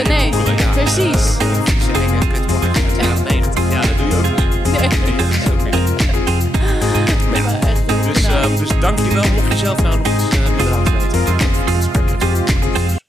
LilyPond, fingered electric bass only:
\new Staff \with { instrumentName = "Fingered electric bass" } { \clef bass \time 4/4 \key aes \major \tempo 4 = 111 aes,,8 aes,16 aes,16 aes,,8 aes,8 aes,,8 aes,8 aes,,8 f,,8~ | f,,8 f,16 f,16 f,,8 f,8 f,,8 f,8 f,,8 f,8 | f,,8 f,16 f,16 f,,8 f,8 f,,8 f,8 f,,8 f,8 | aes,,8 aes,16 aes,16 aes,,8 aes,8 aes,,8 aes,8 aes,,8 aes,8 |
aes,,8 aes,16 aes,16 aes,,8 aes,8 aes,,8 aes,8 aes,,8 f,,8~ | f,,8 f,16 f,16 f,,8 f,8 f,,8 f,8 f,,8 f,8 | }